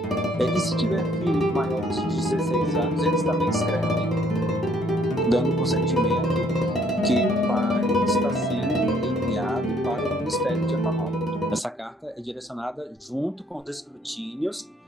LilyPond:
\new Staff \with { instrumentName = "Nylon-string guitar" } { \time 3/4 \key a \minor \tempo 4 = 109 << { r32 d''32 d''32 d''32 r32 d''32 d''32 d''32 r32 c''32 c''32 c''32 r32 c''32 c''32 c''32 r32 g'32 g'32 g'32 r32 g'32 g'32 g'32 | r32 gis'32 gis'32 gis'32 r32 gis'32 gis'32 gis'32 r32 b'32 b'32 b'32 r32 a'32 a'32 a'32 r32 b'32 b'32 b'32 r32 b'32 b'32 b'32 | r32 d''32 d''32 d''32 r32 d''32 d''32 d''32 r32 c''32 c''32 c''32 r32 c''32 c''32 c''32 r32 g'32 g'32 g'32 r32 g'32 g'32 g'32 | r32 a'32 a'32 a'32 r32 a'32 a'32 a'32 r32 a'32 a'32 a'32 r32 b'32 b'32 b'32 r32 c''32 c''32 c''32 r32 c''32 c''32 c''32 |
r32 e''32 e''32 e''32 r32 e''32 e''32 e''32 r32 d''32 d''32 d''32 r32 d''32 d''32 d''32 r32 b'32 b'32 b'32 r32 b'32 b'32 b'32 | r32 e''32 e''32 e''32 r32 e''32 e''32 e''32 r32 c''32 c''32 c''32 r32 c''32 c''32 c''32 r32 g'32 g'32 g'32 r32 g'32 g'32 g'32 | r32 d''32 d''32 d''32 r32 b'32 b'32 b'32 r32 c''32 c''32 c''32 r32 a'32 a'32 a'32 r32 b'32 b'32 b'32 r32 b'32 b'32 r32 | } \\ { a,8 e8 e8 a8 e8 e8 | gis,8 e8 e8 d8 e8 e8 | a,8 e8 e8 a8 e8 e8 | c8 e8 e8 c'8 e8 e8 |
b,8 gis8 gis8 b8 gis8 gis8 | c8 a8 a8 c'8 a8 a8 | d8 a8 e8 a8 e8 gis8 | } >> }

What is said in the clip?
É, e se tiver filhos maiores de 16 anos, eles também escrevem dando consentimento que o pai está sendo enviado para o ministério diaconal. Essa carta é direcionada junto com os escrutínios